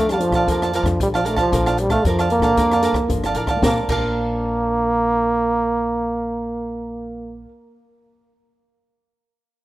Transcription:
Already playing: F2 F3 A3 D4 A4 C5
0.09 G3 A5, cross-stick, closed hi-hat
0.13 D5 F5
0.20 F3 D4 A4 C5, closed hi-hat
0.30 A#2, kick, cross-stick
0.35 D5 F5 A5
0.47 F2 A#3 D4 A4 A#4 C5, kick, closed hi-hat
0.51 D5 F5 A5
0.62 D5 F5 A5, cross-stick, closed hi-hat
0.73 F3 A#4 D5 F5 A5, closed hi-hat
0.83 F2 D4 A4 C5, muted cavaquinho stroke, kick, cross-stick, closed hi-hat
1.00 A#1 F3 G3, kick, closed hi-hat
1.14 F3 D5 F5 A5, cross-stick
1.25 A3 D4 A4 A#4 C5 D5 F5 A5, closed hi-hat
1.36 F3 D5 F5 A5, kick, cross-stick
1.52 A#1 A#3 D4 A4 A#4 C5 D5 F5 A5, kick, closed hi-hat
1.66 D5 F5 A5, cross-stick, closed hi-hat
1.77 G3, muted cavaquinho stroke, closed hi-hat
1.90 A3 D4 A4 C5 D5 F5 A5, kick, cross-stick, closed hi-hat
2.05 F2 F3 D4 A4 A#4 C5 D5 F5 A5, kick, closed hi-hat
2.19 D5 F5 A5, cross-stick, closed hi-hat
2.30 A#3, closed hi-hat
2.39 A#2 D4 A4 C5 A5, kick, cross-stick
2.44 D5 F5
2.57 F2 A#3 D4 A4 A#4 C5 D5 F5 A5, kick, closed hi-hat
2.71 D5 F5 A5, cross-stick, closed hi-hat
2.82 D4 A4 A#4 C5 D5 F5 A5, closed hi-hat
2.92 F2, muted cavaquinho stroke, kick, cross-stick
3.08 G1 F3 D4 A4 C5, kick, closed hi-hat
3.24 F5 A5, cross-stick, closed hi-hat
3.28 D5
3.34 A1 A#4 D5 F5 A5, closed hi-hat
3.47 D5 F5 A5, kick, cross-stick
3.56 A#3
3.62 A#1 A#3 D4 A#4 D5 F5, kick, snare
3.67 A5
3.72 C5
3.83 A#3
3.89 A#1 A#3 D4 A#4 D5 F5 A5, kick, crash
3.98 C5

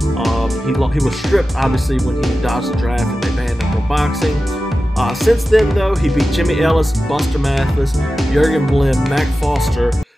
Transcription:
Already playing: D5 D6
0.00 D2 G3 C4 E4 A4, open hi-hat
0.14 muted fingered electric bass stroke
0.25 G1 G3 E4, kick, snare
0.50 open hi-hat
0.63 G3 C4 E4 A4
0.75 D2 F#3 C4 D4 A4, kick
0.99 A1 F#3 C4 D4 A4, open hi-hat
1.13 finger snap
1.24 kick, snare
1.49 muted fingered electric bass stroke, kick, open hi-hat
1.62 A1 F#3 C4 D4 A4, finger snap
1.74 D2, kick
1.99 F#2 F#3 C4 D4 A4, kick, open hi-hat
2.12 muted fingered electric bass stroke
2.23 C2 F#3 C4 D4 A4, kick, snare
2.49 open hi-hat
2.61 F#3 C4 D4 A4
2.73 A1 G3 C4 E4 A4, kick
2.98 A2 G3 C4 E4 A4, open hi-hat
3.22 kick, snare
3.48 muted fingered electric bass stroke, kick, open hi-hat
3.60 E2 G3 C4 E4 A4, finger snap
3.72 A1, kick
3.97 D2 G3 C4 E4 A4, open hi-hat
4.10 muted fingered electric bass stroke
4.22 G1 G3 D4 F#4 B4, kick, snare
4.47 open hi-hat
4.59 G3 D4 F#4 B4
4.71 G1 G3 D4 F#4 B4, kick
4.96 G2 G3 D4 F#4 B4, open hi-hat
5.10 finger snap
5.21 kick, snare
5.46 muted fingered electric bass stroke, kick, open hi-hat
5.59 D2 G3 D4 F#4 B4, finger snap
5.71 G1, kick
5.95 B1 G3 D4 F#4 B4, kick, open hi-hat
6.08 snare
6.20 G2 G3 D4 F#4 B4, kick, snare
6.45 D2, open hi-hat
6.58 D2 G3 D4 F#4 B4
6.70 A1 G3 C4 E4 F#4 A4 F#5, kick
6.94 A2 G3 C4 E4 A4, open hi-hat
7.19 kick, snare
7.44 muted fingered electric bass stroke, kick, open hi-hat
7.57 E2 G3 C4 E4 A4, finger snap
7.69 A1, kick
7.93 D2 G3 C4 E4 A4, open hi-hat
8.07 muted fingered electric bass stroke
8.18 G1 G3 C4 E4 A4, kick, snare
8.44 open hi-hat
8.56 G3 C4 E4 A4
8.68 D2 F#3 C4 A4, kick
8.93 A1 F#3 C4 D4 A4, open hi-hat
9.06 finger snap
9.17 kick, snare
9.43 muted fingered electric bass stroke, kick, open hi-hat
9.55 A1 F#3 C4 D4 A4, finger snap
9.67 D2, kick
9.92 F#2 F#3 C4 D4 A4, kick, open hi-hat

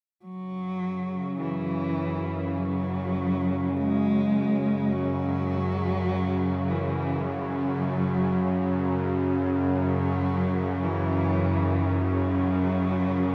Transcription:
0.25 F#2 C#3 F#3
1.41 E3
2.57 F#3
3.77 G#3
4.93 F#3
6.70 E3
7.30 F#3
9.66 F#3
10.83 E3
12.02 F#3

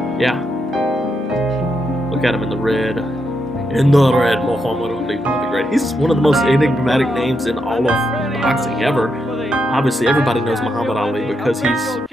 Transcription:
Already playing: C3 F3 G#3 A#3 D#4 F4 G#4 A#4 C5 D5 D#5 F5 G5 G#5 A#5 C6
0.20 F4
0.49 D#4
0.73 A#3 G4 C5 D#5 G5
1.04 G#3
1.30 C2 G#4 C5 D#5
1.61 F3
1.87 C4
2.15 D4
2.42 F4
2.71 D4
2.96 C4
3.26 A#3
3.54 G2
3.85 F3
4.12 C4 C5 F5 G#5 C6
4.43 D4
4.71 F4
4.99 D4
5.25 C4 D#5 G#5 C6 D#6
5.55 A#3
5.82 D#2
6.08 G3
6.33 C4 F5 A#5 D6 F6
6.62 D#4
6.88 G4
7.14 D#4
7.40 C4
7.64 A#3
7.88 A#2 G5 C6 D#6 G6
8.18 G3
8.43 C4 F5 A#5 D6 F6
8.71 D#4
8.99 G4
9.26 D#4
9.52 C4 G5 C6 D#6 G6
9.82 A#3
10.06 G#2 G#5 D6 F6 G#6
10.34 G#3
10.61 C4
10.87 D#4
11.13 G#4
11.40 D#4
11.65 C4 A#5 D#6 G6 A#6
11.95 A#3

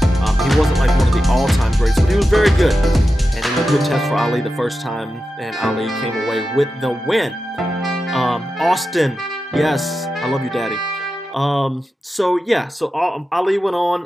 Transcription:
Already playing: G5 G6
0.02 F2 F3 C4 F4 A4 E5, kick, closed hi-hat, tambourine
0.15 closed hi-hat, tambourine
0.26 F1, closed hi-hat, open hi-hat
0.39 F3 C4 F4 A4 E5, closed hi-hat, tambourine, high woodblock
0.51 F2, kick, snare, clap, closed hi-hat, tambourine
0.64 F3 C4 F4 A4 E5, closed hi-hat, tambourine
0.75 F1, closed hi-hat, open hi-hat
0.88 F3 C4 F4 A4 E5, closed hi-hat, tambourine
1.00 F2, kick, clap, closed hi-hat, tambourine
1.12 closed hi-hat, tambourine, high woodblock
1.24 F1, closed hi-hat, open hi-hat
1.37 tambourine
1.48 F2, kick, snare, clap, closed hi-hat, tambourine
1.61 closed hi-hat, tambourine
1.73 E1, closed hi-hat, open hi-hat
1.86 closed hi-hat, tambourine
1.97 E2 E3 D4 G4 B4 E5, kick, closed hi-hat, tambourine
2.09 snare, closed hi-hat, tambourine
2.21 E1, kick, closed hi-hat, open hi-hat
2.34 E3 D4 G4 B4 E5, clap, closed hi-hat, tambourine, high woodblock
2.46 E2, kick, snare, clap, closed hi-hat, tambourine
2.59 E3 D4 G4 B4 E5, closed hi-hat, tambourine
2.70 E1, snare, closed hi-hat, open hi-hat
2.83 E3 D4 G4 B4 E5, closed hi-hat, tambourine
2.95 E2, kick, snare, closed hi-hat, tambourine
3.07 closed hi-hat, tambourine
3.19 E1, snare, closed hi-hat, open hi-hat
3.32 closed hi-hat, tambourine
3.43 snare, clap, closed hi-hat, tambourine
3.56 E3 D4 G4 B4 E5, closed hi-hat, tambourine
3.68 D3 D4 G4 B4 D5, closed hi-hat, open hi-hat, high woodblock
3.80 closed hi-hat, tambourine
3.92 D3 D4 G4 A4 C5 F5 G5 G6
4.17 F4
4.30 shaker
4.41 closed hi-hat, shaker
4.66 closed hi-hat, shaker
4.79 shaker
4.90 closed hi-hat, shaker
5.15 closed hi-hat, shaker
5.28 shaker
5.39 closed hi-hat, shaker
5.51 F4
5.63 A2 C4 G4 A4 E5
5.76 shaker
5.88 G4, closed hi-hat, shaker
6.00 snare
6.12 A4, closed hi-hat, shaker
6.25 shaker
6.37 closed hi-hat
6.60 closed hi-hat, shaker
6.74 shaker
6.85 closed hi-hat, shaker
7.10 snare, closed hi-hat, shaker
7.22 closed hi-hat, shaker
7.33 closed hi-hat, shaker
7.58 F3 C4 F4 A4 E5, shaker
7.72 shaker
7.83 G4, closed hi-hat, shaker
8.07 F4, closed hi-hat, shaker
8.20 shaker
8.31 closed hi-hat, shaker
8.45 closed hi-hat
8.56 A4, closed hi-hat, shaker
8.69 shaker
8.81 closed hi-hat, shaker
9.04 closed hi-hat, shaker
9.17 G4, shaker
9.29 G4, closed hi-hat, shaker
9.53 E3 B3 E4 G4 D5, closed hi-hat, shaker
9.66 closed hi-hat, shaker
9.78 closed hi-hat, shaker
9.90 snare
10.03 closed hi-hat, shaker
10.15 A4, shaker
10.26 closed hi-hat, shaker
10.51 G4, closed hi-hat, shaker
10.64 shaker
10.76 closed hi-hat, shaker
10.99 snare, closed hi-hat, shaker
11.12 closed hi-hat, shaker
11.24 closed hi-hat, shaker

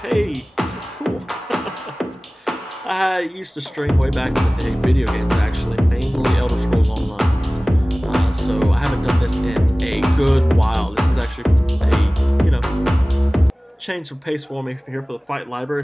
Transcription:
0.11 kick, shaker
0.23 shaker
0.35 open hi-hat, shaker
0.47 shaker
0.59 kick, clap, shaker
0.82 open hi-hat, shaker
0.94 shaker
1.06 kick, shaker
1.29 clap, open hi-hat, shaker
1.41 shaker
1.53 kick, clap, shaker
1.65 shaker
1.77 open hi-hat, shaker
1.89 shaker
2.00 kick, shaker
2.12 shaker
2.24 open hi-hat, shaker
2.36 shaker
2.48 kick, clap, shaker
2.71 open hi-hat, shaker
2.83 shaker
3.66 high tom
3.77 mid tom
3.89 D#1, kick, shaker
4.01 shaker
4.13 open hi-hat, shaker
4.25 D#1, shaker
4.36 kick, clap, shaker
4.60 D#1, open hi-hat, shaker
4.72 shaker
4.84 kick, shaker
5.07 A#1, clap, open hi-hat, shaker
5.19 shaker
5.31 kick, clap, shaker
5.43 D#1, shaker
5.55 open hi-hat, shaker
5.67 shaker
5.78 D#1, kick, shaker
5.90 shaker
6.02 open hi-hat, shaker
6.14 D#1, shaker
6.25 kick, clap, shaker
6.49 A#1, open hi-hat, shaker
6.61 shaker
6.73 kick, shaker
6.85 open hi-hat, shaker
6.96 D#1, open hi-hat, shaker
7.08 shaker
7.20 kick, clap, shaker
7.32 D#1, shaker
7.44 open hi-hat, shaker
7.55 shaker
7.67 G#1, kick, shaker
7.79 shaker
7.91 open hi-hat, shaker
8.03 G#1, shaker
8.14 kick, clap, shaker
8.38 G#1, open hi-hat, shaker
8.50 shaker
8.62 kick, shaker
8.85 D#1, clap, open hi-hat, shaker
8.97 shaker
9.09 kick, clap, shaker
9.21 G#1, shaker
9.33 open hi-hat, shaker
9.44 shaker
9.56 G#1, kick, shaker
9.68 shaker
9.80 open hi-hat, shaker
9.92 G#1, shaker
10.03 kick, clap, shaker
10.27 D#2, open hi-hat, shaker
10.39 shaker
10.51 kick, shaker
10.63 open hi-hat, shaker
10.74 A#1, open hi-hat, shaker
10.86 shaker
10.98 kick, clap, shaker
11.10 B1, shaker
11.22 open hi-hat, shaker
11.33 shaker
11.45 C#2, kick, shaker
11.57 shaker
11.69 open hi-hat, shaker
11.81 C#2, shaker
11.92 kick, clap, shaker
12.16 C#2, open hi-hat, shaker
12.28 shaker
12.40 kick, shaker
12.63 G#1, clap, open hi-hat, shaker
12.75 shaker
12.87 kick, clap, shaker
12.99 C#2, shaker
13.10 open hi-hat, shaker
13.22 shaker
13.34 C#2, kick, shaker
13.46 shaker

